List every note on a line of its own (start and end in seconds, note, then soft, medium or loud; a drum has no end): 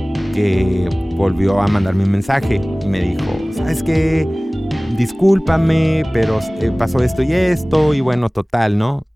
0.00 0.12 D2 loud
0.00 0.48 A3 loud
0.00 0.15 B3 medium
0.00 0.49 B3 medium
0.00 0.49 D4 medium
0.00 0.15 E4 medium
0.00 0.50 E4 loud
0.00 0.15 G4 medium
0.15 0.31 G1 medium
0.15 snare loud
0.15 closed hi-hat loud
0.35 0.63 B3 medium
0.35 0.63 E4 medium
0.35 0.63 G4 medium
0.35 closed hi-hat soft
0.52 0.69 B1 medium
0.52 2.38 A3 medium
0.52 2.39 B3 medium
0.52 2.39 D4 medium
0.52 2.40 G4 loud
0.52 kick loud
0.52 closed hi-hat medium
0.73 1.04 G1 medium
0.73 closed hi-hat soft
0.91 1.67 B3 medium
0.91 1.67 E4 medium
0.91 1.67 G4 medium
0.91 kick loud
0.91 closed hi-hat medium
1.11 1.26 E2 medium
1.11 closed hi-hat soft
1.29 kick medium
1.49 1.67 G1 medium
1.49 closed hi-hat soft
1.67 1.83 E1 medium
1.67 snare loud
1.67 closed hi-hat medium
1.87 closed hi-hat soft
2.05 closed hi-hat medium
2.25 closed hi-hat soft
2.41 2.95 G1 loud
2.41 3.52 A3 loud
2.41 3.52 B3 medium
2.41 2.72 B3 loud
2.41 3.53 D4 medium
2.41 2.72 E4 medium
2.41 3.53 E4 loud
2.41 2.72 G4 loud
2.41 kick loud
2.41 closed hi-hat medium
2.63 closed hi-hat soft
2.81 closed hi-hat medium
3.00 3.16 D2 loud
3.00 3.19 B3 medium
3.00 3.19 E4 medium
3.00 3.19 G4 medium
3.00 closed hi-hat soft
3.19 3.35 G1 loud
3.19 snare loud
3.19 closed hi-hat loud
3.39 3.67 B3 medium
3.39 3.67 E4 medium
3.39 3.67 G4 medium
3.39 closed hi-hat soft
3.56 3.73 B1 medium
3.56 5.42 A3 medium
3.56 5.42 B3 medium
3.56 5.43 D4 medium
3.56 5.43 G4 loud
3.56 3.75 D5 medium
3.56 kick medium
3.56 closed hi-hat medium
3.77 4.08 G1 medium
3.77 3.94 E5 medium
3.77 closed hi-hat soft
3.95 4.71 B3 medium
3.95 4.71 E4 medium
3.95 4.71 G4 medium
3.95 4.30 E5 medium
3.95 kick loud
3.95 closed hi-hat medium
4.15 4.30 E2 medium
4.15 closed hi-hat soft
4.33 4.52 G5 medium
4.53 4.71 G1 medium
4.53 4.70 F5 medium
4.53 closed hi-hat soft
4.71 4.87 E1 medium
4.71 5.06 G5 medium
4.71 snare loud
4.71 closed hi-hat medium
4.91 closed hi-hat soft
5.09 5.44 A5 medium
5.09 closed hi-hat medium
5.29 closed hi-hat soft
5.46 5.99 F1 loud
5.46 6.56 G3 medium
5.46 6.56 A3 medium
5.46 6.57 C4 medium
5.46 5.76 E4 medium
5.46 5.76 F4 medium
5.46 5.76 A4 loud
5.46 6.57 E5 loud
5.46 kick loud
5.46 closed hi-hat medium
5.67 closed hi-hat soft
5.85 closed hi-hat medium
6.04 6.20 C2 loud
6.04 6.23 E4 medium
6.04 6.23 F4 medium
6.04 6.23 G4 medium
6.04 closed hi-hat soft
6.23 6.39 F1 loud
6.23 snare loud
6.23 closed hi-hat loud
6.42 6.71 E4 medium
6.42 6.71 F4 medium
6.42 6.71 A4 medium
6.42 closed hi-hat soft
6.60 6.77 A1 medium
6.60 8.18 F3 loud
6.60 8.18 G3 medium
6.60 8.18 A3 medium
6.60 8.18 C4 medium
6.60 kick loud
6.60 closed hi-hat medium
6.80 7.11 F1 medium
6.80 closed hi-hat soft
6.98 7.74 E4 medium
6.98 7.75 F4 medium
6.98 7.75 A4 loud
6.98 kick loud
6.98 closed hi-hat medium
7.18 7.33 C2 medium
7.18 closed hi-hat soft
7.37 kick medium
7.56 7.76 F1 medium
7.56 closed hi-hat soft
7.74 7.91 C2 medium
7.74 snare loud
7.74 closed hi-hat loud
7.94 closed hi-hat soft
8.13 closed hi-hat medium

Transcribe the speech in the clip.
que volvió a mandarme un mensaje y me dijo, ¿sabes qué? Discúlpame, pero eh, pasó esto y esto y bueno, total, ¿no?